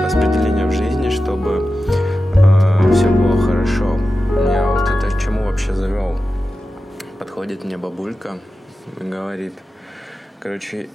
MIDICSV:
0, 0, Header, 1, 4, 480
1, 0, Start_track
1, 0, Key_signature, 6, "major"
1, 0, Tempo, 1290323
1, 529, Tempo, 1405152
1, 1009, Time_signature, 4, 2, 24, 8
1, 1009, Tempo, 1449275
1, 3386, End_track
2, 0, Start_track
2, 0, Title_t, "Alto saxophone"
2, 0, Program_c, 0, 65
2, 0, Note_on_c, 0, 66, 90
2, 536, Note_off_c, 0, 66, 0
2, 3386, End_track
3, 0, Start_track
3, 0, Title_t, "Upright piano"
3, 0, Program_c, 1, 0
3, 0, Control_c, 1, 64, 127
3, 0, Note_on_c, 1, 49, 45
3, 0, Note_on_c, 1, 58, 43
3, 0, Note_on_c, 1, 61, 43
3, 0, Note_on_c, 1, 77, 55
3, 45, Note_off_c, 1, 58, 0
3, 46, Note_on_c, 1, 54, 40
3, 50, Note_on_c, 1, 58, 36
3, 55, Note_on_c, 1, 63, 43
3, 374, Note_on_c, 1, 66, 38
3, 531, Note_on_c, 1, 68, 42
3, 624, Note_off_c, 1, 66, 0
3, 687, Note_on_c, 1, 70, 45
3, 834, Note_off_c, 1, 68, 0
3, 851, Note_on_c, 1, 73, 49
3, 942, Note_off_c, 1, 70, 0
3, 995, Note_on_c, 1, 42, 57
3, 1001, Note_off_c, 1, 54, 0
3, 1006, Note_on_c, 1, 54, 50
3, 1008, Note_off_c, 1, 49, 0
3, 1010, Note_off_c, 1, 58, 0
3, 1012, Note_off_c, 1, 63, 0
3, 1014, Note_off_c, 1, 61, 0
3, 1014, Control_c, 1, 64, 0
3, 1015, Note_on_c, 1, 56, 54
3, 1016, Note_off_c, 1, 77, 0
3, 1026, Note_on_c, 1, 58, 52
3, 1036, Note_on_c, 1, 65, 61
3, 1069, Control_c, 1, 64, 127
3, 1107, Note_off_c, 1, 73, 0
3, 1494, Note_on_c, 1, 68, 40
3, 1518, Note_on_c, 1, 73, 36
3, 1548, Note_on_c, 1, 77, 38
3, 1577, Note_on_c, 1, 80, 33
3, 1611, Note_on_c, 1, 85, 33
3, 1647, Note_on_c, 1, 89, 31
3, 1684, Note_on_c, 1, 92, 28
3, 2206, Note_off_c, 1, 42, 0
3, 2217, Note_off_c, 1, 54, 0
3, 2226, Note_off_c, 1, 56, 0
3, 2237, Note_off_c, 1, 58, 0
3, 2247, Note_off_c, 1, 65, 0
3, 2691, Note_off_c, 1, 68, 0
3, 2716, Note_off_c, 1, 73, 0
3, 2746, Note_off_c, 1, 77, 0
3, 2775, Note_off_c, 1, 80, 0
3, 2809, Note_off_c, 1, 85, 0
3, 2845, Note_off_c, 1, 89, 0
3, 2882, Note_off_c, 1, 92, 0
3, 3386, End_track
4, 0, Start_track
4, 0, Title_t, "Upright bass"
4, 0, Program_c, 2, 32
4, 48, Note_on_c, 2, 37, 68
4, 672, Note_off_c, 2, 37, 0
4, 683, Note_on_c, 2, 42, 53
4, 833, Note_off_c, 2, 42, 0
4, 844, Note_on_c, 2, 43, 65
4, 997, Note_off_c, 2, 43, 0
4, 1008, Note_on_c, 2, 30, 78
4, 2206, Note_off_c, 2, 30, 0
4, 3386, End_track
0, 0, End_of_file